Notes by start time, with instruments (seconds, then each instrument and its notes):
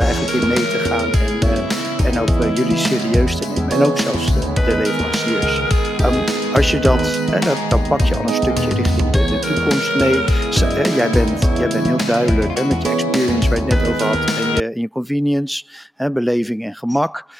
0.00 slap bass E2, analog synth pad C#3 G#3 B3 E4, fm electric piano E3 B3 E4 G#4 C#5, alto saxophone C#5
0.13 closed hi-hat
0.28 alto saxophone A#4, closed hi-hat, tambourine
0.42 slap bass E2, closed hi-hat
0.56 snare, closed hi-hat, tambourine
0.71 closed hi-hat
0.85 slap bass E2, closed hi-hat, tambourine
0.99 closed hi-hat
1.13 alto saxophone G#4, kick, closed hi-hat, tambourine
1.28 closed hi-hat
1.41 slap bass F#2, fm electric piano B3 E4 G#4 C#5, alto saxophone E4, kick, closed hi-hat, tambourine
1.56 closed hi-hat
1.70 snare, closed hi-hat, tambourine
1.85 closed hi-hat
1.99 slap bass D#2, alto saxophone D#4, kick, closed hi-hat, tambourine
2.13 closed hi-hat
2.27 slap bass E2, fm electric piano E3 B3 E4 G#4 D#5, alto saxophone E4, kick, closed hi-hat
2.42 closed hi-hat
2.56 closed hi-hat, tambourine
2.70 slap bass E3, closed hi-hat
2.85 snare, closed hi-hat, tambourine
3.00 closed hi-hat
3.14 slap bass E2, kick, closed hi-hat, tambourine
3.28 closed hi-hat
3.42 closed hi-hat, tambourine
3.56 slap bass E2, closed hi-hat
3.70 slap bass E3, fm electric piano B3 E4 G#4 C#5, closed hi-hat, tambourine
3.85 closed hi-hat
3.99 snare, closed hi-hat, tambourine
4.13 slap bass E2, closed hi-hat
4.28 slap bass C#2, kick, closed hi-hat, tambourine
4.42 slap bass D2, closed hi-hat
4.56 slap bass D#2, analog synth pad D#3 G#4, fm electric piano D#3 B3 D#4 G#4 D#5, alto saxophone B4, kick, closed hi-hat
4.71 closed hi-hat
4.85 alto saxophone A#4, closed hi-hat, tambourine
4.99 slap bass D#2, closed hi-hat
5.13 snare, closed hi-hat, tambourine
5.28 closed hi-hat
5.42 slap bass C#2, closed hi-hat
5.56 closed hi-hat
5.71 alto saxophone G#4, kick, closed hi-hat, tambourine
5.85 closed hi-hat
5.99 slap bass D#2, fm electric piano B3 D#4 G#4 D#5, alto saxophone G#4, kick, closed hi-hat, tambourine
6.13 closed hi-hat
6.28 snare, closed hi-hat, tambourine
6.42 closed hi-hat
6.56 slap bass D2, alto saxophone B4, kick, closed hi-hat, tambourine
6.70 closed hi-hat
6.85 slap bass D#2, fm electric piano D#3 B3 D#4 G#4 D#5, alto saxophone B4, analog synth pad A#5, kick, closed hi-hat, tambourine
6.99 closed hi-hat
7.14 closed hi-hat, tambourine
7.28 slap bass D#3, closed hi-hat
7.42 clean electric guitar G#4, snare, closed hi-hat, tambourine
7.57 closed hi-hat
7.71 slap bass D#2, kick, closed hi-hat, tambourine
7.85 closed hi-hat
7.99 slap bass D#2, clean electric guitar D#4, kick, closed hi-hat, tambourine
8.14 slap bass G#2, closed hi-hat
8.28 fm electric piano B3 D#4 G#4 D#5, closed hi-hat, tambourine
8.42 slap bass B1, closed hi-hat
8.50 clean electric guitar A#3
8.57 slap bass D#2, clean electric guitar B3, closed hi-hat, high tom, tambourine
8.71 closed hi-hat, mid tom
8.85 slap bass C#2, mid tom, open hi-hat, tambourine
8.99 slap bass D#2, closed hi-hat, floor tom
9.13 slap bass E2, analog synth pad C#3 E4, fm electric piano E3 B3 E4 G#4 C#5, alto saxophone C#5, kick, closed hi-hat
9.28 closed hi-hat
9.42 alto saxophone A#4, closed hi-hat, tambourine
9.56 slap bass E2, closed hi-hat
9.71 snare, closed hi-hat, tambourine
9.85 closed hi-hat
10.00 slap bass E2, closed hi-hat, tambourine
10.14 closed hi-hat
10.28 alto saxophone G#4, kick, closed hi-hat, tambourine
10.42 closed hi-hat
10.56 slap bass F#2, fm electric piano B3 E4 G#4 D5, alto saxophone E4, kick, closed hi-hat, tambourine
10.64 fm electric piano D#5
10.71 closed hi-hat
10.85 snare, closed hi-hat, tambourine
10.99 closed hi-hat
11.13 slap bass D#2, alto saxophone D#4, kick, closed hi-hat, tambourine
11.28 closed hi-hat
11.42 slap bass E2, fm electric piano E3 B3 E4 G#4 C#5, alto saxophone E4, kick, closed hi-hat, tambourine
11.56 closed hi-hat
11.71 closed hi-hat, tambourine
11.85 slap bass E3, closed hi-hat
11.99 clean electric guitar C#4, snare, closed hi-hat, tambourine
12.14 closed hi-hat
12.28 slap bass E2, clean electric guitar E4, kick, closed hi-hat
12.42 closed hi-hat
12.50 clean electric guitar F4
12.56 clean electric guitar F#4, closed hi-hat, tambourine
12.71 slap bass E2, closed hi-hat
12.85 slap bass E3, fm electric piano B3 E4 G#4 C#5, clean electric guitar E4, closed hi-hat, tambourine
12.99 closed hi-hat
13.14 clean electric guitar C#4, snare, closed hi-hat, tambourine
13.28 slap bass E2, closed hi-hat
13.42 slap bass C#2, kick, closed hi-hat, tambourine
13.56 slap bass D2, closed hi-hat
13.70 slap bass D#2, fm electric piano D#3 B3 D#4 G#4 D#5, analog synth pad D#3 G#3 B3 G#4, alto saxophone B4, kick, closed hi-hat, tambourine
13.85 closed hi-hat
13.99 alto saxophone A#4, closed hi-hat, tambourine
14.13 slap bass D#2, closed hi-hat
14.28 snare, closed hi-hat, tambourine
14.42 closed hi-hat
14.57 slap bass C#2, closed hi-hat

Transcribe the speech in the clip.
eigenlijk in mee te gaan. En, uh, en ook uh, jullie serieus te nemen. En ook zelfs de, de leveranciers. Um, als je dat, hè, dat, pak je al een stukje richting de, de toekomst mee. Hè, jij, bent, jij bent heel duidelijk hè, met je experience waar je het net over had en je, en je convenience, hè, beleving en gemak.